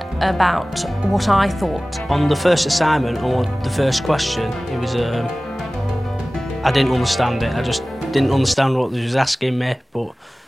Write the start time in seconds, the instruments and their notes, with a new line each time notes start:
Already playing: trombone section C3 F3
0.11 upright bass D2, trombone section C3 E3, upright piano C4 C5, high conga, low timbale
0.26 trombone section D3 F3, upright piano F3 F4 F5, high conga, low agogo
0.42 high conga, low agogo
0.57 upright piano A3 A4 C5, high conga
0.72 upright piano F3 F4 F5, trombone section F3 A3, high conga, low timbale, low agogo
0.87 upright bass G1, trombone section G3 B3, upright piano B3 B4 D5, high conga, low agogo
1.03 high conga, low conga, low agogo
1.18 upright piano B3 B4 D5, high conga, low conga
1.33 upright bass C2, high conga, low timbale, low agogo
1.48 upright piano E3 E4 E5, high conga, low agogo
1.63 upright piano E3 E4 E5, high conga, low agogo
1.78 upright piano G3 G4 B4, trombone section G3 B3, high conga, low agogo
1.93 trombone section E3 A3, high conga, low timbale, low agogo
2.09 upright bass F2, trombone section C3 G3, upright piano F3 F4 F5, high conga
2.24 high conga, low agogo
2.39 upright piano C4 C5, high conga, low agogo
2.54 upright bass D2, trombone section C3 F3, upright piano C4 C5, high conga, low timbale
2.70 trombone section C3 E3, upright piano F3 F4 F5, high conga, low agogo
2.85 trombone section D3 F3, high conga, low agogo
3.00 trombone section D3 F3, upright piano A3 A4 C5, high conga
3.15 upright piano F3 F4 F5, high conga, low timbale, low agogo
3.30 upright bass G1, trombone section F3 A3, upright piano B3 B4 D5, high conga, low agogo
3.46 trombone section G3 B3, high conga, low conga, low agogo
3.61 trombone section E3 G3, upright piano B3 B4 D5, high conga, low conga
3.76 upright bass C2, high conga, low timbale, low agogo
3.91 upright piano E3 E4 E5, high conga, low agogo
4.06 upright piano E3 E4 E5, cowbell, high conga, low agogo
4.22 upright piano G3 G4 B4, trombone section G3 B3, high conga, low agogo
4.37 cowbell, high conga, low timbale, low agogo
4.52 upright bass F2, trombone section E3 G3, upright piano F3 F4 F5, cowbell, high conga
4.67 trombone section C3 F3, cowbell, high conga, low agogo
4.83 upright piano C4 C5, high conga, low agogo
4.97 upright bass D2, trombone section C3 E3, upright piano C4 C5, cowbell, high conga, low timbale
5.13 trombone section D3 F3, upright piano F3 F4 F5, high conga, low agogo
5.28 cowbell, high conga, low agogo
5.43 upright piano A3 A4 C5, high conga
5.59 upright piano F3 F4 F5, trombone section F3 A3, cowbell, high conga, low timbale, low agogo
5.73 upright bass G1, trombone section G3 B3, upright piano B3 B4 D5, cowbell, high conga, low agogo
5.89 cowbell, high conga, low conga, low agogo
6.04 upright piano B3 B4 D5, high conga
6.19 upright bass C2, cowbell, high conga, low timbale, low agogo
6.34 upright piano E3 E4 E5, high conga, low agogo
6.50 upright piano E3 E4 E5, cowbell, high conga, low agogo
6.64 upright piano G3 G4 B4, trombone section G3 B3, high conga, low agogo
6.79 cowbell, high conga, low timbale, low agogo
6.95 upright bass F2, trombone section C3 G3, upright piano F3 F4 F5, cowbell, high conga
7.10 cowbell, high conga, low agogo
7.25 upright piano C4 C5, high conga, low agogo
7.40 upright bass D2, trombone section C3 F3, upright piano C4 C5, cowbell, high conga, low timbale
7.55 trombone section C3 E3, upright piano G3 G4 F5, high conga, low agogo
7.71 cowbell, high conga, low agogo
7.86 trombone section B2 D3, upright piano A3 A4 C5, high conga
8.01 upright piano F3 F4 F5, cowbell, high conga, high timbale, low agogo
8.16 upright bass G1, upright piano B3 B4 D5, cowbell, high conga, high timbale, low agogo
8.31 cowbell, high bongo, high conga, low conga, high timbale, low agogo
8.47 upright piano B3 B4 D5, high bongo, high conga, low conga, low timbale